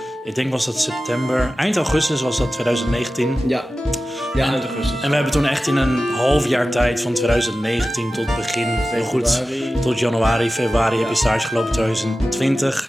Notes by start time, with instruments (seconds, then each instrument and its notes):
Already playing: steel-string acoustic guitar F3 A4
0.25 steel-string acoustic guitar A4
0.41 steel-string acoustic guitar F3
0.75 steel-string acoustic guitar D#4
0.90 steel-string acoustic guitar D#3, harmonica F5 A5 C6
1.24 steel-string acoustic guitar D3
1.39 steel-string acoustic guitar C3, kick
1.72 steel-string acoustic guitar E4, harmonica C6
1.88 steel-string acoustic guitar C3 A#4, harmonica G5, kick
2.05 harmonica C5
2.23 steel-string acoustic guitar E4
2.37 steel-string acoustic guitar C3, kick
2.71 steel-string acoustic guitar A#3
2.87 steel-string acoustic guitar C3 E4, kick
3.21 steel-string acoustic guitar A#4
3.36 steel-string acoustic guitar C3, kick
3.69 steel-string acoustic guitar D4
3.77 steel-string acoustic guitar E4
3.85 steel-string acoustic guitar C3 A#4, kick
4.18 steel-string acoustic guitar E4, harmonica D5
4.34 steel-string acoustic guitar C3, harmonica E5, kick
4.69 steel-string acoustic guitar A#3
4.84 steel-string acoustic guitar C3 E4, kick
5.17 steel-string acoustic guitar A#4
5.32 steel-string acoustic guitar G2, harmonica D5, kick
5.49 harmonica A4
5.66 steel-string acoustic guitar F4, harmonica G4
5.81 steel-string acoustic guitar G2 D4, kick
5.97 steel-string acoustic guitar F4
6.15 steel-string acoustic guitar F4
6.30 steel-string acoustic guitar G2, kick
6.64 steel-string acoustic guitar B3
6.80 steel-string acoustic guitar G2 F4, kick
7.13 steel-string acoustic guitar B4
7.29 steel-string acoustic guitar F3, harmonica G5, kick
7.47 harmonica C6
7.63 steel-string acoustic guitar A4, harmonica G5
7.79 steel-string acoustic guitar F3 A4, harmonica G5, kick
7.96 harmonica C6
8.12 steel-string acoustic guitar A4, harmonica G5
8.28 steel-string acoustic guitar F3, harmonica A#4 D5 F5, kick
8.63 steel-string acoustic guitar D#4
8.77 steel-string acoustic guitar F3 A4, kick
9.12 steel-string acoustic guitar A4
9.26 steel-string acoustic guitar C3, kick
9.60 steel-string acoustic guitar E4
9.74 steel-string acoustic guitar C3 A#4, kick
10.09 steel-string acoustic guitar E4
10.24 steel-string acoustic guitar F3, harmonica D5 E5 G5, kick
10.57 steel-string acoustic guitar A4
10.72 steel-string acoustic guitar F3 A4, harmonica C6, kick
11.06 steel-string acoustic guitar A4
11.21 steel-string acoustic guitar C3, harmonica A#5, kick
11.40 harmonica G5
11.55 steel-string acoustic guitar E4, harmonica D#5
11.71 steel-string acoustic guitar A#2, kick
11.89 harmonica C5
12.04 steel-string acoustic guitar A2
12.20 steel-string acoustic guitar G2 G3 B3 F4 B4, kick
12.55 steel-string acoustic guitar F4